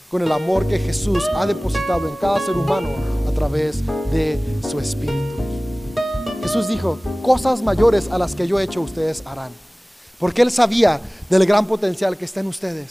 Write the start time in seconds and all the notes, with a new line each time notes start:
0.26 A#4
0.55 G#1 A#3 C#4 D#4 F#4
1.01 G#1
1.15 D#5
1.32 G#2
1.45 A#3 C#4 D#4 F#4, muted upright bass stroke
1.63 G#1 C#5
1.75 C#5
1.92 D#2
2.22 D#2 A#3 C#4 D#4 G#4
2.35 C#5
2.53 C#2
2.67 A#4
2.83 F#1
2.96 G#1 A#3 C#4 D#4 F4
3.43 C#2
3.73 F#1
3.88 A#3 C#4 D#4 G#4
4.04 G#1
4.34 G#1
4.47 G#1
4.63 A#3 C#4 D#4 F#4, muted upright bass stroke
4.78 G#1
5.08 C#2 A#4
5.38 A#1 G#3 C4 D#4 F4
5.84 A#1
5.97 D#5
6.14 A#2
6.26 G#3 C4 D#4 F4 D5, muted upright bass stroke
6.43 A#1 D#5
6.74 F2
7.04 F2 G#3 C4 D#4 G4
7.34 D#2
7.66 G#1
7.78 A#1 G#3 C4 D#4 F4
8.26 D2
8.55 G#1
8.68 G#3 C4 D#4 F4
8.86 A#1
9.16 A#1
9.29 A#1 G5
9.44 G#3 C4 D#4 G#4
9.58 A#1 F5
9.88 D#2 D5